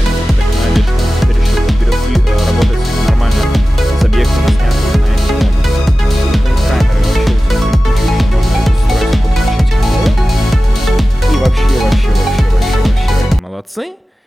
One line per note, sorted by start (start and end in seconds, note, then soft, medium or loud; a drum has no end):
0.00 6.76 G#4 medium
0.00 3.05 B4 medium
0.00 10.49 E5 medium
0.00 1.20 B5 medium
0.00 downlifter medium
0.06 0.38 E1 loud
0.06 0.21 E3 medium
0.06 0.21 G#3 medium
0.06 0.21 B3 medium
0.06 0.21 E4 medium
0.06 0.21 B4 loud
0.06 open hi-hat loud
0.18 closed hi-hat soft
0.29 kick loud
0.29 closed hi-hat medium
0.41 0.85 E1 medium
0.41 0.85 E3 loud
0.41 0.85 G#3 medium
0.41 0.85 B3 medium
0.41 0.85 E4 medium
0.41 0.84 G#4 loud
0.41 0.85 G#4 loud
0.41 closed hi-hat soft
0.52 open hi-hat loud
0.64 closed hi-hat soft
0.76 kick loud
0.76 snare loud
0.76 closed hi-hat loud
0.87 1.20 E1 loud
0.87 1.19 E3 medium
0.87 1.19 G#3 medium
0.87 1.19 B3 medium
0.87 1.19 E4 medium
0.87 1.19 F#4 medium
0.87 closed hi-hat soft
0.99 open hi-hat loud
1.22 1.55 E1 loud
1.22 1.54 E3 loud
1.22 1.54 G#3 medium
1.22 1.54 B3 medium
1.22 1.54 E4 medium
1.22 1.54 G#4 loud
1.22 4.91 C#6 medium
1.22 kick loud
1.22 closed hi-hat medium
1.34 closed hi-hat soft
1.45 open hi-hat loud
1.57 1.90 E1 loud
1.57 1.89 E3 medium
1.57 1.89 G#3 medium
1.57 1.89 B3 medium
1.57 1.89 E4 medium
1.57 1.89 G#4 medium
1.57 1.89 G#4 loud
1.69 kick loud
1.69 snare loud
1.69 closed hi-hat medium
1.80 closed hi-hat soft
1.92 2.24 E1 loud
1.92 2.07 E3 medium
1.92 2.07 G#3 medium
1.92 2.07 B3 medium
1.92 2.07 E4 medium
1.92 2.07 B4 loud
1.92 2.08 B4 loud
1.92 open hi-hat loud
2.04 closed hi-hat soft
2.15 kick loud
2.15 closed hi-hat medium
2.27 2.71 E1 medium
2.27 2.71 E3 loud
2.27 2.71 G#3 medium
2.27 2.71 B3 medium
2.27 2.71 E4 medium
2.27 2.71 G#4 loud
2.27 closed hi-hat soft
2.38 open hi-hat loud
2.62 kick loud
2.62 snare loud
2.62 closed hi-hat medium
2.73 3.06 E1 loud
2.73 3.05 E3 medium
2.73 3.05 G#3 medium
2.73 3.05 B3 medium
2.73 3.05 E4 medium
2.73 3.05 F#4 medium
2.73 closed hi-hat soft
2.85 open hi-hat loud
3.08 3.41 C#2 loud
3.08 3.40 E3 loud
3.08 3.40 G#3 medium
3.08 3.40 C#4 medium
3.08 3.40 E4 medium
3.08 3.40 G#4 loud
3.08 6.77 C#5 medium
3.08 kick loud
3.08 closed hi-hat medium
3.20 closed hi-hat soft
3.31 open hi-hat loud
3.43 3.76 C#2 loud
3.43 3.75 E3 medium
3.43 3.75 G#3 medium
3.43 3.75 C#4 medium
3.43 3.75 E4 medium
3.43 3.75 G#4 loud
3.43 3.75 G#4 medium
3.55 kick loud
3.55 snare loud
3.55 closed hi-hat medium
3.66 closed hi-hat soft
3.78 4.11 C#2 medium
3.78 3.94 E3 medium
3.78 3.94 G#3 medium
3.78 3.94 C#4 medium
3.78 3.94 E4 medium
3.78 3.94 B4 loud
3.78 open hi-hat loud
3.90 closed hi-hat soft
4.01 kick loud
4.01 closed hi-hat medium
4.13 4.57 C#2 medium
4.13 4.57 E3 loud
4.13 4.57 G#3 medium
4.13 4.57 C#4 medium
4.13 4.57 E4 medium
4.13 4.57 G#4 loud
4.13 closed hi-hat soft
4.25 open hi-hat loud
4.36 closed hi-hat soft
4.48 kick loud
4.48 snare loud
4.48 closed hi-hat medium
4.59 4.92 C#2 medium
4.59 4.91 E3 medium
4.59 4.92 G#3 medium
4.59 4.92 C#4 medium
4.59 4.91 E4 medium
4.59 4.91 F#4 medium
4.59 closed hi-hat soft
4.71 open hi-hat loud
4.94 5.27 C#2 loud
4.94 5.26 E3 loud
4.94 5.26 G#3 medium
4.94 5.26 C#4 medium
4.94 5.26 E4 medium
4.94 5.26 G#4 loud
4.94 6.78 D#6 loud
4.94 kick loud
4.94 closed hi-hat medium
5.06 closed hi-hat soft
5.18 open hi-hat loud
5.29 5.62 C#2 loud
5.29 5.61 E3 medium
5.29 5.61 G#3 medium
5.29 5.61 C#4 medium
5.29 5.61 E4 medium
5.29 5.61 G#4 medium
5.29 closed hi-hat soft
5.41 kick loud
5.41 snare loud
5.41 closed hi-hat medium
5.53 closed hi-hat soft
5.64 5.97 C#2 loud
5.64 5.80 E3 medium
5.64 5.80 G#3 medium
5.64 5.80 C#4 medium
5.64 5.80 E4 medium
5.64 5.80 B4 loud
5.64 open hi-hat loud
5.76 closed hi-hat soft
5.87 kick loud
5.87 closed hi-hat medium
5.99 6.31 C#2 medium
5.99 6.32 E3 loud
5.99 6.31 G#3 medium
5.99 6.31 C#4 medium
5.99 6.32 E4 medium
5.99 6.31 G#4 loud
5.99 6.32 G#4 loud
5.99 closed hi-hat soft
6.11 open hi-hat loud
6.22 closed hi-hat soft
6.34 6.43 C#2 loud
6.34 6.43 E3 medium
6.34 6.43 G#3 medium
6.34 6.43 C#4 medium
6.34 6.43 E4 medium
6.34 6.43 B4 medium
6.34 kick loud
6.34 snare loud
6.34 closed hi-hat medium
6.46 6.78 C#2 loud
6.46 6.78 E3 loud
6.46 6.78 G#3 medium
6.46 6.78 C#4 medium
6.46 6.78 E4 medium
6.46 6.78 B4 loud
6.46 closed hi-hat soft
6.57 open hi-hat loud
6.69 closed hi-hat soft
6.80 7.13 A1 medium
6.80 7.12 E3 loud
6.80 7.12 A3 medium
6.80 13.39 A3 medium
6.80 7.12 C#4 medium
6.80 7.12 E4 medium
6.80 7.12 A4 loud
6.80 13.39 C#5 medium
6.80 12.35 C#6 medium
6.80 kick loud
6.80 closed hi-hat medium
6.92 closed hi-hat soft
7.04 open hi-hat loud
7.15 7.48 A1 loud
7.15 7.47 E3 medium
7.15 7.47 A3 medium
7.15 7.47 C#4 medium
7.15 7.47 E4 medium
7.15 7.47 A4 loud
7.15 closed hi-hat soft
7.27 kick loud
7.27 snare loud
7.27 closed hi-hat medium
7.39 closed hi-hat soft
7.50 7.83 A1 loud
7.50 7.66 E3 medium
7.50 7.66 A3 medium
7.50 7.66 C#4 medium
7.50 7.66 E4 medium
7.50 7.66 B4 loud
7.50 open hi-hat loud
7.62 7.76 C#6 medium
7.62 closed hi-hat soft
7.73 kick loud
7.73 closed hi-hat medium
7.85 8.29 A1 loud
7.85 8.29 E3 loud
7.85 8.29 A3 medium
7.85 8.29 C#4 medium
7.85 8.29 E4 medium
7.85 8.29 A4 loud
7.85 closed hi-hat soft
7.96 open hi-hat loud
8.08 8.22 G#5 medium
8.08 closed hi-hat soft
8.20 kick loud
8.20 snare loud
8.20 closed hi-hat medium
8.31 8.64 A1 loud
8.31 8.64 E3 medium
8.31 8.64 A3 medium
8.31 8.64 C#4 medium
8.31 8.64 E4 medium
8.31 8.64 F#4 medium
8.31 closed hi-hat soft
8.43 open hi-hat loud
8.55 8.87 G#5 medium
8.66 8.99 A1 loud
8.66 8.98 E3 loud
8.66 8.98 A3 medium
8.66 8.98 C#4 medium
8.66 8.98 E4 medium
8.66 8.98 A4 loud
8.66 kick loud
8.66 closed hi-hat medium
8.78 closed hi-hat soft
8.89 9.24 F#5 medium
8.89 open hi-hat loud
9.01 9.34 A1 loud
9.01 9.33 E3 medium
9.01 9.33 A3 medium
9.01 9.33 C#4 medium
9.01 9.33 E4 medium
9.01 9.33 A4 loud
9.01 9.33 A4 medium
9.01 closed hi-hat soft
9.13 kick loud
9.13 snare loud
9.13 closed hi-hat medium
9.24 closed hi-hat soft
9.36 9.69 A1 loud
9.36 9.52 E3 medium
9.36 9.52 A3 medium
9.36 9.52 C#4 medium
9.36 9.52 E4 medium
9.36 9.52 B4 loud
9.36 open hi-hat loud
9.48 9.62 F#5 medium
9.48 closed hi-hat soft
9.59 kick loud
9.59 closed hi-hat medium
9.71 10.15 A1 medium
9.71 10.15 E3 loud
9.71 10.15 A3 medium
9.71 10.15 C#4 medium
9.71 10.15 E4 medium
9.71 10.15 A4 loud
9.71 closed hi-hat soft
9.83 9.90 G#5 medium
9.83 open hi-hat loud
9.94 10.02 G#5 medium
9.94 closed hi-hat soft
10.06 kick loud
10.06 snare loud
10.06 closed hi-hat medium
10.17 10.50 A1 loud
10.17 10.50 E3 medium
10.17 10.50 A3 medium
10.17 10.50 C#4 medium
10.17 10.50 E4 medium
10.17 10.50 F#4 medium
10.17 10.25 G#5 medium
10.17 closed hi-hat soft
10.29 10.37 G#5 medium
10.29 open hi-hat loud
10.52 10.85 F#1 loud
10.52 10.84 F#3 loud
10.52 10.84 A3 medium
10.52 10.84 C#4 medium
10.52 10.84 F#4 medium
10.52 10.84 A4 loud
10.52 10.85 A4 loud
10.52 13.39 F#5 medium
10.52 kick loud
10.52 closed hi-hat medium
10.64 closed hi-hat soft
10.76 open hi-hat loud
10.87 11.20 F#1 loud
10.87 11.19 F#3 medium
10.87 11.19 A3 medium
10.87 11.19 C#4 medium
10.87 11.19 F#4 medium
10.87 11.19 A4 loud
10.87 11.19 A4 medium
10.87 closed hi-hat soft
10.99 kick loud
10.99 snare loud
10.99 closed hi-hat loud
11.10 closed hi-hat soft
11.22 11.55 F#1 loud
11.22 11.38 F#3 medium
11.22 11.38 A3 medium
11.22 11.38 C#4 medium
11.22 11.38 F#4 medium
11.22 11.38 B4 loud
11.22 open hi-hat loud
11.34 11.48 C#6 medium
11.34 closed hi-hat soft
11.45 kick loud
11.45 closed hi-hat loud
11.57 12.01 F#1 loud
11.57 12.01 F#3 loud
11.57 12.01 A3 medium
11.57 12.01 C#4 medium
11.57 12.01 F#4 medium
11.57 12.01 A4 loud
11.57 closed hi-hat soft
11.69 open hi-hat loud
11.80 11.94 G#5 medium
11.80 closed hi-hat soft
11.92 kick loud
11.92 snare loud
11.92 closed hi-hat loud
12.04 12.36 F#1 loud
12.04 12.36 F#3 medium
12.04 12.36 A3 medium
12.04 12.36 C#4 medium
12.04 12.36 F#4 medium
12.04 12.36 G#4 medium
12.04 closed hi-hat soft
12.15 open hi-hat loud
12.27 12.59 G#5 medium
12.38 12.71 F#1 medium
12.38 12.71 F#3 loud
12.38 12.71 A3 medium
12.38 12.71 C#4 medium
12.38 12.71 F#4 medium
12.38 12.71 A4 loud
12.38 13.39 B5 medium
12.38 kick loud
12.38 closed hi-hat loud
12.50 closed hi-hat soft
12.62 12.76 F#5 medium
12.62 open hi-hat loud
12.73 13.06 F#1 loud
12.73 13.05 F#3 medium
12.73 13.05 A3 medium
12.73 13.05 C#4 medium
12.73 13.05 F#4 medium
12.73 13.05 A4 medium
12.73 13.05 A4 loud
12.73 closed hi-hat soft
12.85 kick loud
12.85 snare loud
12.85 closed hi-hat loud
12.96 13.06 F#5 medium
12.96 closed hi-hat soft
13.08 13.39 F#1 loud
13.08 13.24 F#3 medium
13.08 13.24 A3 medium
13.08 13.24 C#4 medium
13.08 13.24 F#4 medium
13.08 13.24 B4 loud
13.08 13.22 G#5 medium
13.08 open hi-hat loud
13.20 closed hi-hat soft
13.31 kick loud
13.31 closed hi-hat loud